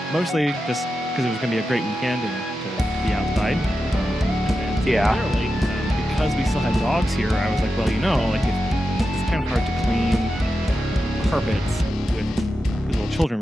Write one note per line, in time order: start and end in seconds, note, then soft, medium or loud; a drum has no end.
0.00 0.25 F#2 medium
0.00 0.26 C#3 loud
0.00 0.27 F#3 medium
0.00 0.29 G#5 loud
0.05 0.11 F#2 medium
0.05 0.12 C#3 medium
0.12 0.20 F#2 medium
0.12 0.20 C#3 medium
0.20 0.28 F#2 medium
0.20 0.28 C#3 medium
0.29 0.57 F#5 medium
0.54 0.62 E2 medium
0.54 0.62 B2 loud
0.54 1.38 E3 loud
0.54 1.44 F#5 medium
0.62 0.70 E2 medium
0.62 0.69 B2 medium
0.70 0.77 E2 medium
0.70 0.77 B2 medium
0.78 0.86 E2 medium
0.78 0.85 B2 medium
0.86 0.92 E2 medium
0.86 0.94 B2 medium
0.93 1.01 E2 medium
0.93 1.01 B2 medium
1.01 1.09 E2 medium
1.01 1.09 B2 medium
1.09 1.16 E2 medium
1.09 1.17 B2 medium
1.16 1.24 E2 medium
1.16 1.25 B2 medium
1.25 1.32 E2 medium
1.25 1.32 B2 medium
1.32 1.40 E2 medium
1.32 1.40 B2 medium
1.39 1.48 E2 medium
1.39 1.48 B2 medium
1.39 2.78 E3 medium
1.39 1.70 E5 medium
1.48 1.55 E2 medium
1.48 1.56 B2 medium
1.56 1.63 E2 medium
1.56 1.64 B2 medium
1.63 1.71 E2 medium
1.63 1.71 B2 medium
1.69 1.79 E2 medium
1.69 1.79 B2 medium
1.69 2.49 G#5 medium
1.79 1.85 E2 medium
1.79 1.86 B2 medium
1.86 1.94 E2 medium
1.86 1.94 B2 medium
1.95 2.02 E2 medium
1.95 2.02 B2 medium
2.02 2.09 E2 medium
2.02 2.10 B2 medium
2.10 2.17 E2 medium
2.10 2.18 B2 medium
2.17 2.25 E2 medium
2.17 2.25 B2 medium
2.25 2.33 E2 medium
2.25 2.33 B2 medium
2.34 2.40 E2 medium
2.34 2.41 B2 medium
2.40 2.48 E2 medium
2.40 2.48 B2 medium
2.49 2.56 E2 medium
2.49 2.56 B2 medium
2.56 2.63 E2 medium
2.56 2.64 B2 medium
2.63 2.71 E2 medium
2.63 2.72 B2 medium
2.72 2.79 E2 medium
2.72 2.80 B2 medium
2.79 3.06 D1 medium
2.79 2.87 D2 medium
2.79 2.87 A2 medium
2.79 3.64 D3 medium
2.79 3.67 F#5 loud
2.79 kick loud
2.79 crash loud
2.79 china medium
2.87 2.95 D2 medium
2.87 2.95 A2 medium
2.95 3.02 D2 medium
2.95 3.03 A2 medium
3.02 3.10 D2 medium
3.02 3.10 A2 medium
3.07 3.34 D1 medium
3.07 3.18 D2 medium
3.07 3.18 A2 medium
3.07 kick medium
3.18 3.25 D2 medium
3.18 3.27 A2 medium
3.26 3.33 D2 medium
3.26 3.34 A2 medium
3.34 3.62 D1 medium
3.34 3.41 D2 medium
3.34 3.41 A2 medium
3.34 kick loud
3.34 snare loud
3.34 china medium
3.41 3.49 D2 medium
3.41 3.49 A2 medium
3.50 3.57 D2 medium
3.50 3.57 A2 medium
3.58 3.65 D2 medium
3.58 3.65 A2 medium
3.64 3.90 D1 medium
3.64 3.72 D2 medium
3.64 3.73 A2 medium
3.64 5.03 D3 medium
3.64 3.95 E5 medium
3.64 kick medium
3.72 3.80 D2 medium
3.72 3.81 A2 medium
3.81 3.88 D2 medium
3.81 3.88 A2 medium
3.88 4.18 D1 medium
3.88 3.95 D2 medium
3.88 3.96 A2 medium
3.92 4.03 D2 medium
3.92 4.23 D5 medium
3.92 kick loud
3.92 china medium
3.97 4.04 A2 medium
4.04 4.11 D2 medium
4.04 4.12 A2 medium
4.12 4.18 D2 medium
4.12 4.19 A2 medium
4.19 4.47 D1 medium
4.19 4.27 D2 medium
4.19 4.27 A2 medium
4.19 4.74 F#5 loud
4.19 kick medium
4.27 4.33 D2 medium
4.27 4.34 A2 medium
4.34 4.42 D2 medium
4.34 4.42 A2 medium
4.42 4.48 D2 medium
4.42 4.51 A2 medium
4.49 4.75 D1 loud
4.49 4.56 D2 medium
4.49 4.57 A2 medium
4.49 kick loud
4.49 snare loud
4.49 china medium
4.57 4.64 D2 medium
4.57 4.65 A2 medium
4.65 4.73 D2 medium
4.65 4.74 A2 medium
4.73 5.03 D1 medium
4.73 4.80 D2 medium
4.73 4.81 A2 medium
4.73 kick medium
4.80 4.88 D2 medium
4.80 4.89 A2 medium
4.89 4.95 D2 medium
4.89 4.97 A2 medium
4.95 5.03 D2 medium
4.95 5.05 A2 medium
5.05 5.31 D1 loud
5.05 5.12 D2 medium
5.05 5.13 A2 medium
5.05 5.89 D3 loud
5.05 5.91 A5 loud
5.05 kick loud
5.05 china medium
5.13 5.20 D2 medium
5.13 5.20 A2 medium
5.20 5.28 D2 medium
5.20 5.28 A2 medium
5.28 5.35 D2 medium
5.28 5.36 A2 medium
5.33 5.59 D1 medium
5.33 5.41 D2 medium
5.33 5.43 A2 medium
5.33 kick medium
5.42 5.49 D2 medium
5.42 5.51 A2 medium
5.51 5.58 D2 medium
5.51 5.59 A2 medium
5.58 5.88 D1 medium
5.58 5.65 D2 medium
5.58 5.67 A2 medium
5.58 kick loud
5.58 china medium
5.63 5.73 D2 medium
5.63 snare loud
5.67 5.73 A2 medium
5.73 5.81 D2 medium
5.73 5.81 A2 medium
5.81 5.89 D2 medium
5.81 5.89 A2 medium
5.89 6.16 D1 loud
5.89 5.95 D2 medium
5.89 5.97 A2 medium
5.89 7.01 D3 medium
5.89 6.20 G#5 loud
5.89 kick medium
5.96 6.03 D2 medium
5.96 6.04 A2 medium
6.04 6.10 D2 medium
6.04 6.12 A2 medium
6.10 6.18 D2 medium
6.10 6.19 A2 medium
6.17 6.44 D1 medium
6.17 6.26 D2 medium
6.17 6.27 A2 medium
6.17 6.47 F#5 loud
6.17 kick loud
6.17 china medium
6.27 6.32 D2 medium
6.27 6.35 A2 medium
6.33 6.40 D2 medium
6.33 6.42 A2 medium
6.42 6.72 D1 medium
6.42 6.49 D2 medium
6.42 6.49 A2 medium
6.42 kick medium
6.48 6.57 D2 medium
6.48 6.56 A2 medium
6.48 6.99 A5 medium
6.57 6.63 D2 medium
6.57 6.64 A2 medium
6.63 6.71 D2 medium
6.63 6.72 A2 medium
6.71 7.00 D1 loud
6.71 6.79 D2 medium
6.71 6.80 A2 medium
6.71 kick loud
6.71 china medium
6.76 6.86 D2 medium
6.76 snare loud
6.81 6.86 A2 medium
6.87 6.94 D2 medium
6.87 6.94 A2 medium
6.95 7.02 D2 medium
6.95 7.03 A2 medium
7.02 7.28 F#1 loud
7.02 7.10 F#2 medium
7.02 7.10 C#3 medium
7.02 7.87 F#3 loud
7.02 kick medium
7.11 7.18 F#2 medium
7.11 7.19 C#3 medium
7.19 7.25 F#2 medium
7.19 7.27 C#3 medium
7.25 7.33 F#2 medium
7.25 7.34 C#3 medium
7.30 7.56 F#1 loud
7.30 7.61 F#5 loud
7.30 kick loud
7.30 china medium
7.34 7.41 F#2 medium
7.34 7.42 C#3 medium
7.41 7.49 F#2 medium
7.41 7.50 C#3 medium
7.50 7.57 F#2 medium
7.50 7.58 C#3 medium
7.58 7.84 F#1 medium
7.58 7.63 F#2 medium
7.58 7.66 C#3 medium
7.58 kick medium
7.62 7.72 F#2 medium
7.62 8.18 C#5 medium
7.67 7.72 C#3 medium
7.72 7.80 F#2 medium
7.72 7.80 C#3 medium
7.80 7.88 F#2 medium
7.80 7.88 C#3 medium
7.87 8.13 F#1 medium
7.87 7.95 F#2 medium
7.87 7.96 C#3 medium
7.87 9.27 F#3 loud
7.87 kick loud
7.87 snare loud
7.87 china medium
7.96 8.03 F#2 medium
7.96 8.03 C#3 medium
8.04 8.10 F#2 medium
8.04 8.12 C#3 medium
8.11 8.41 F#1 medium
8.11 8.18 F#2 medium
8.11 8.20 C#3 medium
8.15 8.26 F#2 medium
8.15 8.46 E5 loud
8.15 kick medium
8.22 8.27 C#3 medium
8.27 8.34 F#2 medium
8.27 8.34 C#3 medium
8.34 8.42 F#2 medium
8.34 8.42 C#3 medium
8.43 8.69 F#1 medium
8.43 8.50 F#2 medium
8.43 8.50 C#3 medium
8.43 8.72 F#5 loud
8.43 kick loud
8.43 china medium
8.50 8.58 F#2 medium
8.50 8.59 C#3 medium
8.58 8.65 F#2 medium
8.58 8.65 C#3 medium
8.66 8.73 F#2 medium
8.66 8.74 C#3 medium
8.71 8.98 F#1 loud
8.71 8.81 F#2 medium
8.71 8.82 C#3 medium
8.71 9.01 G#5 loud
8.71 kick medium
8.82 8.89 F#2 medium
8.82 8.90 C#3 medium
8.89 8.97 F#2 medium
8.89 8.97 C#3 medium
8.97 9.25 F#1 medium
8.97 9.04 F#2 medium
8.97 9.05 C#3 medium
8.97 kick loud
8.97 snare loud
8.97 china medium
9.01 9.12 F#2 medium
9.01 9.40 A5 loud
9.05 9.13 C#3 medium
9.12 9.20 F#2 medium
9.12 9.20 C#3 medium
9.21 9.29 F#2 medium
9.21 9.29 C#3 medium
9.28 9.54 D1 medium
9.28 kick medium
9.55 9.82 E1 loud
9.55 9.62 E2 medium
9.55 9.64 B2 medium
9.55 10.39 E3 loud
9.55 10.44 F#5 loud
9.55 kick loud
9.55 china medium
9.62 9.70 E2 medium
9.62 9.71 B2 medium
9.71 9.77 E2 medium
9.71 9.78 B2 medium
9.78 9.85 E2 medium
9.78 9.86 B2 medium
9.83 10.10 E1 medium
9.83 9.93 E2 medium
9.83 9.93 B2 medium
9.83 kick medium
9.94 10.00 E2 medium
9.94 10.01 B2 medium
10.00 10.08 E2 medium
10.00 10.09 B2 medium
10.08 10.38 E1 loud
10.08 10.14 E2 medium
10.08 10.16 B2 medium
10.12 10.22 E2 medium
10.12 kick loud
10.12 snare loud
10.12 china medium
10.16 10.23 B2 medium
10.23 10.31 E2 medium
10.23 10.30 B2 medium
10.30 10.38 E2 medium
10.30 10.38 B2 medium
10.39 10.66 E1 medium
10.39 10.45 E2 medium
10.39 10.46 B2 medium
10.39 10.67 E3 medium
10.39 10.69 E5 medium
10.39 kick medium
10.46 10.52 E2 medium
10.46 10.54 B2 medium
10.53 10.60 E2 medium
10.53 10.61 B2 medium
10.61 10.67 E2 medium
10.61 10.67 B2 medium
10.67 10.94 C#1 medium
10.67 10.75 C#2 medium
10.67 10.75 G#2 medium
10.67 11.50 C#3 loud
10.67 11.50 C#5 medium
10.67 kick loud
10.67 china medium
10.75 10.83 C#2 medium
10.75 10.84 G#2 medium
10.83 10.90 C#2 medium
10.83 10.91 G#2 medium
10.91 10.99 C#2 medium
10.91 10.99 G#2 medium
10.96 11.22 C#1 medium
10.96 11.07 G#2 medium
10.96 kick medium
11.00 11.07 C#2 medium
11.07 11.15 C#2 medium
11.07 11.15 G#2 medium
11.15 11.22 C#2 medium
11.15 11.23 G#2 medium
11.22 11.51 C#1 loud
11.22 11.30 C#2 medium
11.22 11.31 G#2 medium
11.22 kick loud
11.22 snare medium
11.31 11.38 C#2 medium
11.31 11.39 G#2 medium
11.38 11.46 C#2 medium
11.38 11.46 G#2 medium
11.38 mid tom medium
11.46 11.54 C#2 medium
11.46 11.54 G#2 medium
11.51 11.79 G#1 medium
11.51 11.61 C#2 medium
11.51 11.79 C#3 medium
11.51 mid tom medium
11.56 11.63 G#2 medium
11.62 11.70 C#2 medium
11.62 11.71 G#2 medium
11.66 11.78 C#2 medium
11.66 floor tom medium
11.72 11.80 G#2 medium
11.79 12.07 C#1 medium
11.79 12.08 C#2 medium
11.79 12.08 G#2 medium
11.79 12.08 C#3 loud
11.79 kick loud
11.79 ride loud
12.08 12.35 D1 medium
12.08 12.36 D2 medium
12.08 12.36 A2 loud
12.08 12.37 D3 loud
12.08 kick loud
12.08 ride medium
12.35 12.63 C#1 medium
12.35 12.60 C#2 medium
12.35 12.60 G#2 medium
12.35 snare loud
12.35 ride loud
12.65 12.92 C#1 medium
12.65 12.88 C#2 medium
12.65 12.88 G#2 medium
12.65 kick medium
12.65 ride medium
12.92 13.20 C#1 medium
12.92 13.20 C#2 medium
12.92 13.21 G#2 medium
12.92 13.21 C#3 loud
12.92 kick loud
12.92 ride loud
13.21 13.24 E2 loud